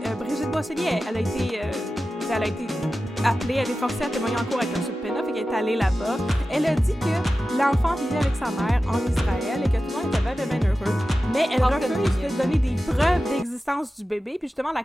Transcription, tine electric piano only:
X:1
M:4/4
L:1/16
Q:"Swing 16ths" 1/4=125
K:Abdor
V:1 name="Tine electric piano"
[CEGA]3 [CEGA]2 z [CEGc]4 [CEGA] z2 [CEGA]3 | [B,DFA]3 [B,DFA]2 z [CEGd]4 [CEGA] z2 [CEGB]3 | [CEGA]3 [CEGA]2 z [CEGc]4 [CEGB]3 [CEGB]3 | [B,DFA]3 [B,DFA]2 z [CEGd]4 [CEGc]3 [CEGc]3 |
[CEGA]3 [CEGA]2 z [CEGc]4 [CEGB]3 [CEGB]3 | [B,DFA]3 [B,DFA]2 z [CEGd]4 [CEGc]3 [CEGc]3 | [CEGA]3 [CEGA]2 z [CEGc]4 z [CEGc]2 [CEGA] [CEGA] z |]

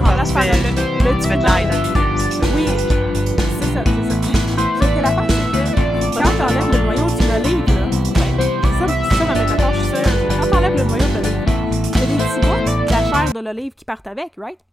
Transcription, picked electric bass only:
X:1
M:4/4
L:1/8
Q:1/4=126
K:C
V:1 name="Picked electric bass" clef=bass
C,, C,, C,,2 C,, C,, F,,, G,,, | G,,,2 G,,, G,,, G,,, G,,, G,,, B,,, | A,,, A,,, A,,,2 A,,, A,,, A,,, D,, | A,,,2 A,,, A,,, _B,,, B,,, B,,, =B,,, |
C,, C,, C,,2 C,, C,, A,,, G,,, | G,,,2 G,,, G,,, G,,, G,,, G,,, G,,, | A,,, A,,, A,,,2 A,,, A,,, A,,, D,, |]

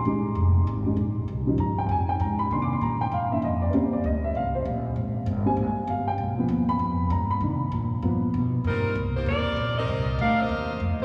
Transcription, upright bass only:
X:1
M:4/4
L:1/8
Q:"Swing" 1/4=195
K:Cm
V:1 name="Upright bass" clef=bass
A,,,2 F,,,2 A,,,2 B,,,2 | C,,2 G,,2 F,,2 A,,2 | C,2 B,,2 G,,2 F,,2 | E,, z D,,2 C,,2 B,,,2 |
A,,,2 G,,,2 A,,, z G,,,2 | =B,,,2 E,,2 F,,2 G,,2 | C,2 B,,2 G,, z =B,,2 | G,,2 C,,2 E,,2 B,,,2 |
C,,2 D,,2 E,,2 (3F,, E,, C,, |]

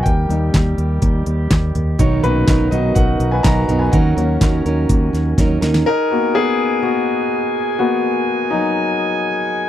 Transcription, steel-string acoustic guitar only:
X:1
M:4/4
L:1/8
Q:1/4=124
K:G#m
V:1 name="Steel-string acoustic guitar"
z8 | [B,,D,F,B,DA] [F,B,DA] [F,B,DA] [F,B,DA]3 [F,B,DA] [F,B,DA] | [D,F,CDA] [CDA] [F,CDA] [CDA]3 [F,CDA] [CDA] | z8 |
z8 |]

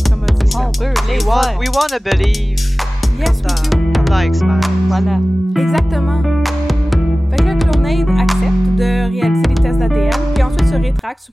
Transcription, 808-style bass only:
X:1
M:4/4
L:1/16
Q:1/4=131
K:F#m
V:1 name="808-style bass" clef=bass
F,,,2 C,, F,,,12 z | z2 F,, F,,,6- F,,, F,,,2 F,,,4 | C,,2 C, E,,12 z | z2 C,,8 B,,,2 C,,4 |
F,,,2 C,, F,,,12 z | z2 F,, F,,,6- F,,, F,,,2 F,,,4 |]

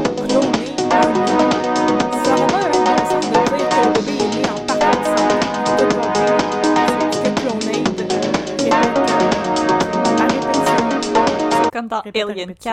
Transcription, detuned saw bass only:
X:1
M:4/4
L:1/16
Q:1/4=123
K:G#m
V:1 name="Detuned saw bass" clef=bass
G,,, G,,, G,,, G,,, G,,, z G,,, G,,, G,, G,,, G,,, G,,, G,, z G,,, G,,, | G,,, G,,, G,,, G,,, G,,, z G,,, G,,, G,, G,,, G,,, G,,, G,, z G,,, G,, | G,,, G,,, G,,, G,,, G,,, z G,,, G,,, G,, G,,, G,,, G,,, G,, z G,,, G,,, | G,,, G,,, G,,, G,,, G,,, z G,,, G,,, G,, G,,, G,,, G,,, G,, z G,,, G,,, |
G,,, G,,, G,,, G,,, G,,, z G,,, G,,, G,, G,,, G,,, G,,, G,, z G,,, G,,, | G,,, G,,, G,,, G,,, G,,, z G,,, G,,, G,, G,,, G,,, G,,, G,, z G,,, G,, |]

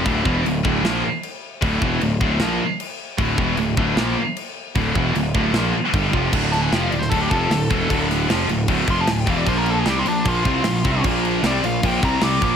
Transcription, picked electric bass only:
X:1
M:4/4
L:1/8
Q:1/4=153
K:Dm
V:1 name="Picked electric bass" clef=bass
D,,, E,,, D,,, D,,, B,,, z3 | D,,, E,,, D,,, D,,, B,,, z3 | D,,, E,,, D,,, D,,, B,,, z3 | D,,, E,,, D,,, D,,, B,,, z G,,, F,,, |
D,,,2 F,,, D,,, D,,, F,,, D,,, E,,, | D,,,2 F,,, D,,, D,,, F,,, D,,, E,,, | B,,,2 C,, B,,, B,,, C,, B,,, C,, | B,,,2 C,, B,,, B,,, C,, C,, B,,, |]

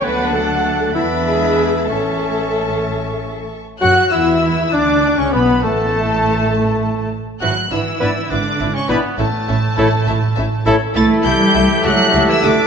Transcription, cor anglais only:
X:1
M:6/8
L:1/16
Q:3/8=67
K:A
V:1 name="Cor anglais"
f6 e6 | c8- c z3 | F2 E4 D3 C B,2 | A,8- A,2 z2 |
F2 E4 D3 C B,2 | A,8- A,2 z2 | [K:Ador] A2 G4 F3 E D2 |]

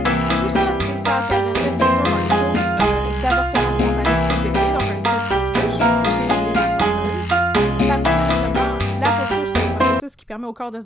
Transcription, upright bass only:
X:1
M:4/4
L:1/8
Q:1/4=120
K:Cphr
V:1 name="Upright bass" clef=bass
C,,3 G,,2 G,, F,,2- | F,,3 C,,3 C,,2- | C,,3 G,,2 C,, B,,,2- | B,,,3 F,,3 C,,2- |
C,,3 G,,2 G,, F,,2 |]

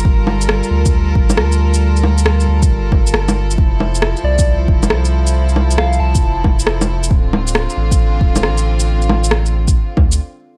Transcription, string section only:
X:1
M:4/4
L:1/8
Q:"Swing 16ths" 1/4=136
K:Gdor
V:1 name="String section"
[G,FAB]8- | [G,FAB]8 | [F,E]8- | [F,E]8 |
[D,CF]8- | [D,CF]6 z2 |]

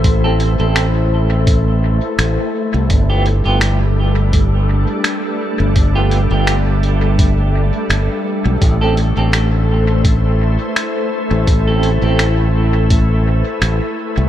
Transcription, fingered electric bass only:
X:1
M:4/4
L:1/16
Q:"Swing 16ths" 1/4=84
K:Am
V:1 name="Fingered electric bass" clef=bass
A,,,3 A,,,8 z A,,, z2 C,, | G,,,3 G,,,8 z4 G,,,- | G,,,3 G,,,8 z G,,, z2 B,,, | A,,,3 A,,,8 z4 A,,,- |
A,,,3 A,,,8 z A,,, z2 C,, |]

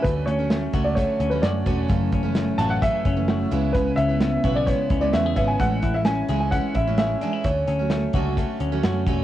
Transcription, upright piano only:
X:1
M:4/4
L:1/16
Q:1/4=130
K:Dlyd
V:1 name="Upright piano"
B2 c4- c d c3 B d3 z | z6 a f e8 | B2 e4- e d c3 d e2 e g | f3 e g3 g f2 e2 e4 |
c4 z12 |]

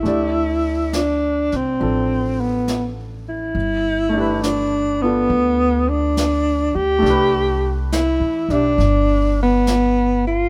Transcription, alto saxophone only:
X:1
M:4/4
L:1/8
Q:"Swing" 1/4=69
K:C
V:1 name="Alto saxophone"
E2 D C2 B, z E- | E2 D B,2 D2 G- | G z E D2 B,2 F |]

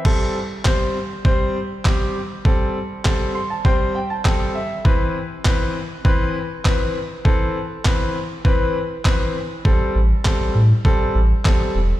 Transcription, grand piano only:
X:1
M:4/4
L:1/16
Q:1/4=100
K:Am
V:1 name="Grand piano"
[G,CA]2 z2 [G,Cc]2 z2 [G,Cc]2 z2 [G,CG]2 z2 | [G,CA]2 z2 [G,CA]2 c' a [G,Ccg]2 g a [G,CAg]2 e2 | [E,CB]2 z2 [E,CB]2 z2 [E,CB]2 z2 [E,CB]2 z2 | [E,CA]2 z2 [E,CB]2 z2 [E,CB]2 z2 [E,CB]2 z2 |
[G,CA]2 z2 [G,CA]2 z2 [G,CA]2 z2 [G,CA]2 z2 |]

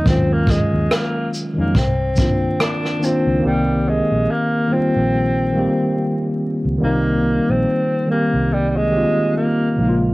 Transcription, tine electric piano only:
X:1
M:4/4
L:1/16
Q:"Swing 16ths" 1/4=71
K:Cphr
V:1 name="Tine electric piano"
[E,_G,A,DF]4- [E,G,A,DF] z2 [E,G,A,DE] z2 [E,B,C=DF]3 z [E,B,CDF]2 | [E,B,CG]4- [E,B,CG] z [E,G,B,CF]3 z [E,G,B,CG]4- [E,G,B,CG] z | [E,G,B,CE]4- [E,G,B,CE] z [E,G,B,CG]3 z [E,B,CFG]3 z [D,F,A,B,EF]2 |]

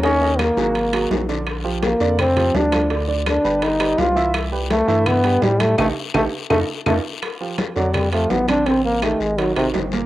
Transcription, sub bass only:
X:1
M:4/4
L:1/8
Q:1/4=167
K:Gm
V:1 name="Sub bass" clef=bass
E,,3 _A,,,3 B,,,2- | B,,,3 F,,3 D,,2- | D,,3 G,,,3 C,,2- | C,,3 G,,3 A,,2 |
A,,, z A,,, z F,, z F,, z | [K:Fmix] z3 F,,3 A,,,2- | A,,,3 _A,,,2 A,,, G,,,2 |]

